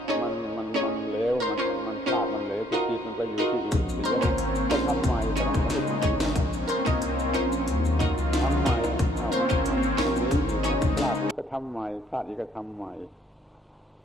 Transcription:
0.08 0.23 C#4 medium
0.08 0.23 D#4 medium
0.08 0.23 G#4 medium
0.08 0.24 C#5 loud
0.74 0.89 C#4 medium
0.74 0.89 D#4 medium
0.74 0.89 G#4 medium
0.74 0.90 C#5 medium
1.40 1.48 A#4 medium
1.40 1.49 C5 loud
1.58 1.70 C#4 medium
1.58 1.71 F4 medium
1.58 1.71 A#4 medium
1.58 1.71 C5 medium
2.06 2.21 C#4 medium
2.06 2.21 F4 medium
2.06 2.21 A#4 medium
2.06 2.22 C5 loud
2.72 2.86 D#4 medium
2.72 2.87 F4 medium
2.72 2.87 F#4 medium
2.72 2.87 A#4 loud
3.38 3.52 D#4 medium
3.38 3.53 F4 medium
3.38 3.53 F#4 medium
3.38 3.53 A#4 loud
3.72 4.01 A#1 loud
3.72 5.03 A#3 medium
3.72 5.02 C4 medium
3.72 5.02 C#4 medium
3.72 kick loud
3.72 closed hi-hat loud
3.72 maracas medium
3.89 maracas medium
4.04 4.11 A#4 medium
4.04 4.12 C5 loud
4.04 closed hi-hat soft
4.04 maracas medium
4.21 4.65 G#1 medium
4.21 4.34 C#4 medium
4.21 4.34 F4 medium
4.21 4.35 A#4 medium
4.21 4.35 C5 medium
4.21 kick medium
4.21 maracas medium
4.38 closed hi-hat medium
4.38 maracas medium
4.55 maracas soft
4.70 5.00 A#1 medium
4.70 4.84 C#4 medium
4.70 4.84 F4 medium
4.70 4.85 A#4 medium
4.70 4.85 C5 loud
4.70 snare loud
4.70 closed hi-hat medium
4.88 maracas medium
5.04 5.48 G#1 loud
5.04 6.34 C#3 medium
5.04 6.34 G#3 medium
5.04 6.34 D#4 medium
5.04 kick loud
5.04 closed hi-hat medium
5.04 maracas medium
5.22 maracas medium
5.36 5.50 C#4 medium
5.36 5.50 D#4 medium
5.36 5.51 G#4 medium
5.36 5.51 C#5 loud
5.36 closed hi-hat medium
5.36 maracas medium
5.54 5.68 G#1 loud
5.54 kick medium
5.54 maracas medium
5.70 snare medium
5.70 closed hi-hat medium
5.70 maracas medium
5.87 maracas medium
6.02 6.32 G#1 medium
6.02 6.16 C#4 medium
6.02 6.16 D#4 medium
6.02 6.17 G#4 medium
6.02 6.17 C#5 loud
6.02 kick loud
6.02 closed hi-hat medium
6.02 maracas medium
6.20 snare loud
6.20 maracas medium
6.36 6.65 A#1 loud
6.36 7.66 A#3 medium
6.36 7.66 C4 medium
6.36 7.66 C#4 medium
6.36 kick loud
6.36 closed hi-hat medium
6.36 maracas medium
6.53 maracas medium
6.68 6.75 A#4 medium
6.68 6.76 C5 loud
6.68 closed hi-hat soft
6.68 maracas medium
6.85 7.36 C2 medium
6.85 6.98 C#4 medium
6.85 6.98 F4 medium
6.85 6.98 A#4 medium
6.85 6.99 D#5 medium
6.85 kick loud
6.85 maracas medium
7.02 closed hi-hat medium
7.02 maracas medium
7.19 maracas medium
7.33 7.69 A#1 medium
7.33 7.48 C#4 medium
7.33 7.48 F4 medium
7.33 7.49 A#4 medium
7.33 7.49 C5 loud
7.33 closed hi-hat medium
7.52 maracas medium
7.67 8.12 D#2 loud
7.67 8.98 D#3 medium
7.67 8.98 F#3 medium
7.67 8.98 F4 medium
7.67 closed hi-hat medium
7.67 maracas medium
7.85 maracas medium
7.99 8.14 D#4 medium
7.99 8.14 F4 medium
7.99 8.14 F#4 medium
7.99 8.15 A#4 loud
7.99 kick medium
7.99 closed hi-hat medium
7.99 maracas medium
8.18 8.61 C#2 loud
8.18 maracas medium
8.33 snare loud
8.33 closed hi-hat medium
8.33 maracas medium
8.51 maracas soft
8.65 8.96 C2 medium
8.65 8.80 D#4 medium
8.65 8.80 F4 medium
8.65 8.80 F#4 medium
8.65 8.81 A#4 loud
8.65 kick loud
8.65 closed hi-hat medium
8.65 maracas medium
8.84 high timbale medium
8.84 maracas medium
8.99 9.29 A#1 loud
8.99 10.30 A#3 medium
8.99 10.30 C4 medium
8.99 10.30 C#4 medium
8.99 kick loud
8.99 closed hi-hat medium
8.99 maracas medium
9.17 maracas medium
9.32 9.39 A#4 medium
9.32 9.40 C5 loud
9.32 closed hi-hat soft
9.32 maracas medium
9.49 9.93 G#1 medium
9.49 9.62 C#4 medium
9.49 9.62 F4 medium
9.49 9.62 A#4 medium
9.49 9.63 C5 medium
9.49 kick medium
9.49 maracas medium
9.65 closed hi-hat medium
9.65 maracas medium
9.83 maracas soft
9.97 10.27 A#1 medium
9.97 10.12 C#4 medium
9.97 10.12 F4 medium
9.97 10.12 A#4 medium
9.97 10.13 C#5 loud
9.97 snare loud
9.97 closed hi-hat medium
10.16 maracas medium
10.31 10.76 G#1 loud
10.31 11.31 C#3 medium
10.31 11.31 G#3 medium
10.31 11.31 D#4 medium
10.31 kick loud
10.31 closed hi-hat medium
10.31 maracas medium
10.49 maracas medium
10.63 10.78 C#4 medium
10.63 10.78 D#4 medium
10.63 10.78 G#4 medium
10.63 10.79 C#5 loud
10.63 closed hi-hat medium
10.63 maracas medium
10.82 10.96 G#1 loud
10.82 kick loud
10.82 maracas medium
10.97 snare medium
10.97 closed hi-hat medium
10.97 maracas medium
11.15 maracas soft

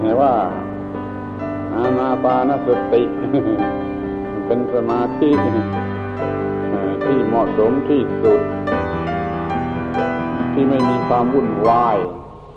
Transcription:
0.00 1.82 G2 medium
0.00 0.46 D3 soft
0.00 0.92 B3 medium
0.00 0.49 D4 soft
0.00 0.92 D5 medium
0.00 0.91 G5 medium
0.06 1.82 G4 soft
0.51 1.40 D4 soft
0.95 1.83 B3 soft
1.39 1.85 D4 soft
1.39 1.86 E5 medium
1.84 3.16 C3 medium
1.84 3.58 G4 soft
1.84 2.31 D5 medium
2.07 2.49 D4 soft
2.28 2.71 G3 soft
2.28 2.75 F5 medium
2.50 2.93 D4 soft
2.72 3.58 G3 soft
2.72 3.61 C5 soft
2.72 3.60 D5 soft
2.72 3.57 G5 medium
2.95 3.37 D4 soft
3.18 4.88 C3 soft
3.39 3.79 D4 soft
3.59 4.01 G3 soft
3.59 5.31 C5 soft
3.59 5.31 D5 soft
3.59 4.94 G5 medium
3.81 4.23 D4 soft
4.03 4.45 G3 soft
4.25 4.67 D4 soft
4.47 5.31 G3 soft
4.68 5.11 D4 soft
4.89 5.33 C3 soft
4.89 5.35 A5 medium
5.12 5.34 D4 soft
5.33 8.67 G2 medium
5.33 5.78 B5 medium
5.38 7.00 D5 medium
5.38 5.71 G5 medium
5.55 5.95 G3 soft
5.73 7.42 B3 soft
5.73 6.15 G5 medium
5.96 6.39 G3 soft
6.17 7.03 D3 soft
6.17 7.06 E5 medium
6.22 7.04 G4 soft
6.22 7.04 B4 soft
6.41 6.81 G3 soft
6.63 8.26 D4 soft
6.83 7.24 G3 soft
7.01 7.86 D3 medium
7.01 8.24 D5 medium
7.06 8.68 G4 medium
7.06 8.68 B4 medium
7.25 7.65 G3 soft
7.46 8.68 B3 medium
7.67 8.08 G3 medium
7.88 8.69 D3 soft
8.09 8.49 G3 medium
8.25 8.70 E5 medium
8.30 8.70 D4 soft
8.51 8.71 G3 soft
8.67 9.12 D5 medium
8.71 12.05 E2 medium
8.71 10.35 G4 medium
8.71 9.97 B4 medium
8.93 9.32 E3 medium
9.07 9.53 F5 medium
9.12 10.77 G3 soft
9.33 9.74 E3 soft
9.50 9.93 G5 medium
9.54 10.38 B2 medium
9.76 10.17 E3 soft
9.94 11.63 B3 soft
9.94 10.76 G5 medium
9.98 11.64 B4 medium
9.98 10.83 E5 medium
10.19 10.59 E3 medium
10.39 11.22 B2 medium
10.60 11.00 E3 medium
10.79 12.05 G3 medium
10.79 11.66 G5 medium
10.79 11.62 B5 loud
10.84 12.05 E5 medium
11.02 11.43 E3 medium
11.24 12.05 B2 soft
11.44 11.85 E3 medium
11.65 12.05 B3 medium
11.65 12.05 G5 medium
11.65 12.05 C6 medium
11.87 12.05 E3 medium

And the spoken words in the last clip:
ว่าอานาปานสติเป็นสมาธิที่เหมาะสมที่สุดที่ไม่มีความวุ่นวาย